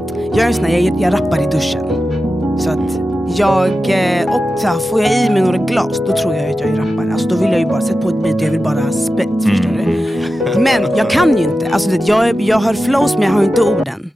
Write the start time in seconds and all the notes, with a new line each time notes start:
Already playing: E2 B2 F#3 B3 F#4 G#4 B4
0.15 G#4
0.32 D#2 F#4
0.50 D#3
0.68 F#3
0.86 C#4
1.03 F#4
1.11 D#5
1.21 C#4
1.37 F#4 C#5
1.56 C#4
1.72 F#4
1.90 D#2 B4
2.08 D#3
2.24 F#3
2.42 C#4
2.59 F#4
2.78 C#4
2.95 F#4
3.12 C#4
3.31 F#4
3.47 C#3 C#5
3.65 G#3
3.83 B3
4.01 E4
4.19 G#4
4.27 G#5
4.37 B4
4.53 G#4
4.70 B4
4.88 G#4
5.05 C#3 F#5
5.23 G#3
5.41 B3
5.58 E4
5.74 G#4
5.92 B4
6.09 G#4 E5
6.29 B4
6.46 G#4
6.64 A2 A4
6.82 E3
6.99 A3
7.15 B3
7.34 E4
7.41 E5
7.52 B3
7.69 A3 C#5
7.88 B3
8.05 E4
8.23 A2 C#5
8.42 E3
8.59 A3
8.77 B3 B4
8.95 E4
9.14 B3
9.31 A3
9.51 B3
9.68 E4
9.86 E3 G#4
10.14 B3
10.40 F#4 B4
10.56 C#5
10.67 B3 D#5
10.93 G#3 C#5
11.19 B3 B4
11.32 A4
11.44 E3 B4
11.73 G#3
11.99 F#4
12.25 B3
12.51 G#3
12.77 B3
13.01 D#3 F#4
13.27 C#4
13.42 A4
13.54 F#4 B4
13.66 C#5
13.78 C#4 D#5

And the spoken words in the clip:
jag är en sån här, jag, jag rappar i duschen. Så att jag, eh, och så här, får jag i mig några glas, då tror jag att jag är rappare. Alltså då vill jag ju bara, sätta på ett beat och jag vill bara spit, förstår du? Men jag kan ju inte, alltså det, jag, jag har flows men jag har inte orden.